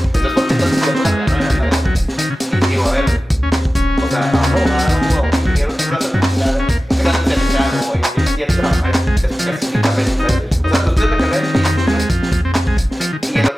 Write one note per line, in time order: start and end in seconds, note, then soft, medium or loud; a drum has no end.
0.00 0.11 F2 medium
0.04 kick medium
0.14 0.24 F1 loud
0.14 0.49 D#4 medium
0.14 kick loud
0.14 closed hi-hat medium
0.37 snare loud
0.37 closed hi-hat medium
0.49 0.61 A#2 loud
0.49 0.94 D#3 medium
0.49 snare loud
0.49 closed hi-hat medium
0.59 0.69 F2 medium
0.59 snare loud
0.59 closed hi-hat medium
0.66 snare medium
0.66 closed hi-hat medium
0.72 snare medium
0.72 closed hi-hat medium
0.77 snare medium
0.77 closed hi-hat medium
0.82 clap loud
0.82 closed hi-hat medium
0.94 1.04 C4 loud
0.94 snare soft
1.05 1.14 F2 loud
1.05 1.26 G#3 medium
1.05 closed hi-hat medium
1.27 1.37 D#2 loud
1.27 1.48 D#3 medium
1.27 kick loud
1.27 closed hi-hat medium
1.40 snare medium
1.50 1.65 C#2 medium
1.50 1.58 D#3 medium
1.50 kick medium
1.50 closed hi-hat medium
1.63 1.91 D#2 medium
1.63 1.69 A#3 medium
1.72 snare loud
1.72 clap loud
1.72 closed hi-hat medium
1.85 1.95 F#3 medium
1.85 kick loud
1.95 2.05 D#1 loud
1.95 kick loud
1.95 closed hi-hat medium
2.08 snare soft
2.18 2.29 D#3 medium
2.18 closed hi-hat medium
2.30 2.34 C#3 medium
2.40 snare soft
2.40 closed hi-hat medium
2.52 2.87 F#2 medium
2.52 2.59 F#3 medium
2.62 snare loud
2.62 clap loud
2.62 open hi-hat medium
2.76 snare medium
2.85 3.03 D#1 loud
2.85 snare medium
2.85 closed hi-hat medium
2.98 3.07 C#4 medium
3.07 3.17 D#2 loud
3.07 3.16 A#3 medium
3.07 kick loud
3.07 closed hi-hat medium
3.30 3.45 C#2 medium
3.30 kick medium
3.30 closed hi-hat medium
3.43 3.71 D#2 medium
3.43 3.50 C#4 medium
3.52 snare loud
3.52 clap medium
3.52 closed hi-hat medium
3.65 kick medium
3.75 4.00 D#1 loud
3.75 4.09 C#4 medium
3.75 kick loud
3.75 closed hi-hat medium
3.98 4.08 C#2 medium
3.98 snare loud
4.11 4.55 C#3 medium
4.11 closed hi-hat medium
4.21 snare soft
4.33 4.67 D#2 medium
4.33 snare loud
4.43 clap loud
4.43 closed hi-hat medium
4.55 4.65 A#3 loud
4.55 snare soft
4.65 4.83 C#2 medium
4.65 4.87 F#3 medium
4.65 snare loud
4.79 closed hi-hat medium
4.88 4.98 D#2 loud
4.88 5.09 D#3 medium
4.88 kick loud
4.88 closed hi-hat medium
5.02 snare medium
5.10 5.25 C#2 medium
5.10 5.19 D#3 medium
5.10 kick medium
5.10 closed hi-hat medium
5.23 5.52 D#2 medium
5.23 5.30 A#3 medium
5.33 snare loud
5.33 clap loud
5.33 closed hi-hat medium
5.46 5.55 F#3 medium
5.46 kick loud
5.55 5.65 D#1 loud
5.55 kick medium
5.55 closed hi-hat medium
5.69 snare soft
5.78 5.90 D#3 medium
5.78 closed hi-hat loud
5.91 5.95 C#3 medium
6.01 snare soft
6.01 closed hi-hat medium
6.14 6.48 F#2 medium
6.14 6.20 F#3 medium
6.23 snare loud
6.23 clap loud
6.23 open hi-hat medium
6.37 snare medium
6.45 6.64 D#1 loud
6.45 snare medium
6.45 closed hi-hat medium
6.59 6.68 C#4 medium
6.69 6.78 D#2 loud
6.69 6.77 A#3 medium
6.69 kick loud
6.69 closed hi-hat medium
6.90 7.06 C#2 medium
6.90 snare loud
6.90 open hi-hat medium
7.04 7.32 D#2 medium
7.04 7.11 C#4 medium
7.04 snare soft
7.13 snare soft
7.13 clap loud
7.13 closed hi-hat medium
7.27 snare loud
7.27 open hi-hat medium
7.36 7.61 D#1 loud
7.36 7.70 C#4 medium
7.36 snare soft
7.49 snare soft
7.49 closed hi-hat medium
7.59 7.69 C#2 medium
7.59 snare loud
7.59 open hi-hat medium
7.72 7.81 C#3 medium
7.72 snare soft
7.81 snare soft
7.81 closed hi-hat medium
7.94 8.02 D#2 medium
8.04 clap loud
8.04 closed hi-hat medium
8.17 8.28 D#2 loud
8.17 8.26 D#3 medium
8.17 snare soft
8.26 8.36 D#1 medium
8.26 8.35 C#4 medium
8.26 closed hi-hat medium
8.49 8.59 F2 medium
8.49 8.70 F3 medium
8.49 kick loud
8.49 closed hi-hat medium
8.63 snare medium
8.71 8.86 D#2 medium
8.71 8.80 F3 medium
8.71 kick medium
8.71 closed hi-hat medium
8.85 9.13 F2 medium
8.85 8.91 C4 medium
8.94 snare loud
8.94 clap loud
8.94 closed hi-hat medium
9.07 9.16 G#3 medium
9.07 kick loud
9.17 9.26 F1 loud
9.17 kick medium
9.17 closed hi-hat medium
9.30 snare soft
9.39 9.51 F3 medium
9.39 closed hi-hat medium
9.52 9.56 D#3 medium
9.62 snare soft
9.62 closed hi-hat medium
9.75 10.09 G#2 medium
9.75 9.81 G#3 medium
9.83 snare loud
9.83 clap loud
9.83 open hi-hat medium
9.98 snare medium
10.07 10.25 F1 loud
10.07 snare medium
10.07 closed hi-hat medium
10.20 10.29 D#4 medium
10.29 10.39 F2 loud
10.29 10.38 C4 medium
10.29 kick loud
10.29 closed hi-hat medium
10.51 10.67 D#2 medium
10.51 kick medium
10.51 closed hi-hat medium
10.64 10.93 F2 medium
10.64 10.71 D#4 medium
10.74 snare loud
10.74 clap loud
10.74 closed hi-hat medium
10.87 kick medium
10.97 11.21 F1 loud
10.97 11.31 D#4 medium
10.97 kick loud
10.97 closed hi-hat medium
11.20 11.29 D#2 medium
11.20 snare loud
11.32 11.76 D#3 medium
11.32 closed hi-hat medium
11.43 snare soft
11.55 11.89 F2 loud
11.55 snare loud
11.65 clap loud
11.65 closed hi-hat medium
11.77 11.86 C4 loud
11.77 snare soft
11.87 12.05 D#2 medium
11.87 12.09 G#3 medium
11.87 snare loud
12.00 closed hi-hat medium
12.09 12.20 F2 loud
12.09 12.31 F3 medium
12.09 kick loud
12.09 closed hi-hat medium
12.23 snare medium
12.32 12.47 D#2 medium
12.32 12.41 F3 medium
12.32 kick loud
12.32 closed hi-hat medium
12.45 12.74 F2 medium
12.45 12.52 C4 medium
12.55 snare loud
12.55 clap loud
12.55 closed hi-hat medium
12.67 12.77 G#3 medium
12.67 kick loud
12.77 12.87 F1 loud
12.77 kick medium
12.77 closed hi-hat medium
12.91 snare soft
13.00 13.12 F3 medium
13.00 closed hi-hat medium
13.13 13.17 D#3 medium
13.23 snare soft
13.23 closed hi-hat medium
13.35 13.48 G#2 medium
13.35 13.42 G#3 medium
13.44 snare loud
13.44 clap loud
13.44 open hi-hat medium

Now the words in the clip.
Entonces, ¿por qué estás estudiando la carrera, sabes? Y digo, a ver, o sea, a un abogado, a un ingeniero, tú no le vas a preguntar en qué se va a especializar o en qué quiere trabajar es- específicamente, ¿sabes? O sea, tú estudias la carrera de medicina y en lo